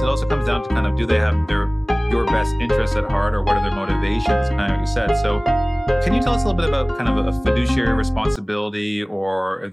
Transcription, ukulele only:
0.00 0.69 D#4 medium
0.00 0.30 G#4 medium
0.00 1.10 C5 medium
0.30 0.51 G#4 medium
0.51 1.88 G4 medium
0.70 1.31 D#4 medium
1.10 1.89 G#4 medium
1.10 2.70 C5 medium
1.32 1.48 D#4 medium
1.48 2.29 D#4 medium
1.89 2.11 G#4 medium
2.11 2.70 G4 medium
2.30 2.91 D#4 medium
2.69 3.50 G#4 medium
2.69 3.50 C5 medium
2.91 3.09 D#4 medium
3.10 3.88 D#4 medium
3.50 4.28 G#4 medium
3.71 5.08 F4 medium
3.89 4.49 D#4 medium
4.29 5.09 G#4 medium
4.29 5.88 C5 medium
4.50 4.67 D#4 medium
4.68 5.46 D#4 medium
5.09 5.29 G#4 medium
5.29 5.87 F4 medium
5.47 5.96 D#4 medium
5.88 6.66 G#4 medium
5.88 7.47 C5 medium
6.10 6.27 C4 medium
6.28 7.06 C4 medium
6.67 6.89 G#4 medium
6.89 7.46 F4 medium
7.07 7.68 C4 medium
7.46 8.25 G#4 medium
7.46 8.36 C5 medium
7.69 7.86 C4 medium
7.87 8.36 C4 medium
8.25 8.36 G#4 medium

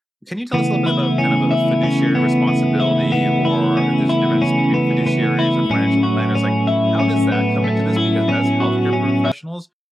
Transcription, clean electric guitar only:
0.54 0.87 B3 medium
0.86 1.19 E4 medium
1.18 1.51 C#4 medium
1.51 1.83 E4 medium
1.83 2.15 C#4 medium
2.15 2.47 B3 medium
2.48 2.80 B3 medium
2.80 3.12 E4 medium
3.12 3.45 B3 medium
3.45 3.77 E4 medium
3.77 4.09 C#4 medium
4.09 4.42 E4 medium
4.42 4.74 C#4 medium
4.74 5.05 B3 medium
5.06 5.38 B3 medium
5.39 5.71 E4 medium
5.71 6.03 C#4 medium
6.03 6.35 F#4 medium
6.35 6.67 C#4 medium
6.67 7.00 E4 medium
6.99 7.32 C#4 medium
7.32 7.64 B3 medium
7.64 7.96 A3 medium
7.96 8.29 E4 medium
8.29 8.61 C#4 medium
8.60 8.93 F#4 medium
8.93 9.25 C#4 medium
9.25 9.32 E4 medium

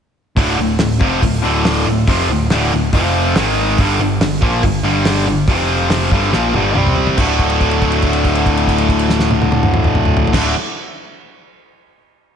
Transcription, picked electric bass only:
0.36 0.56 D1 medium
0.58 0.78 D1 medium
0.80 1.00 D1 medium
1.01 1.21 F1 medium
1.22 1.42 D1 medium
1.43 1.83 D1 loud
1.86 2.06 D1 medium
2.07 2.27 F1 medium
2.30 2.49 D1 medium
2.52 2.71 D1 medium
2.73 2.92 D1 medium
2.93 3.33 F1 medium
3.36 3.75 G#1 loud
3.78 3.98 G1 loud
4.00 4.19 G1 medium
4.20 4.40 G1 medium
4.43 4.62 A#1 loud
4.63 4.82 G1 medium
4.83 5.23 G1 medium
5.26 5.46 G1 medium
5.48 6.08 F1 medium
6.12 6.32 G1 medium
6.33 6.53 A#1 medium
6.54 6.74 G1 medium
6.76 7.15 C2 medium
7.17 10.24 D1 medium
10.33 10.51 D1 loud

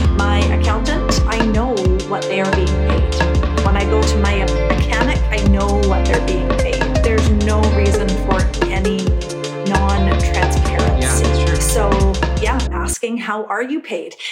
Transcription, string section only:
0.00 1.82 C3 medium
0.00 1.81 A3 medium
0.00 1.81 C4 medium
0.00 9.03 D4 medium
0.00 9.03 C5 medium
1.86 5.43 D3 medium
1.86 5.43 F4 medium
1.86 5.43 A4 medium
5.47 9.04 C3 medium
5.47 9.04 D#3 medium
5.47 9.04 A3 medium
9.07 12.64 D3 medium
9.07 12.64 D4 medium
9.07 12.64 F4 medium
9.07 12.64 A4 medium
9.07 12.64 C5 medium
12.67 12.93 C3 medium
12.67 12.93 G3 medium
12.67 12.93 A3 medium
12.67 12.93 D4 medium
12.67 12.93 D#4 medium

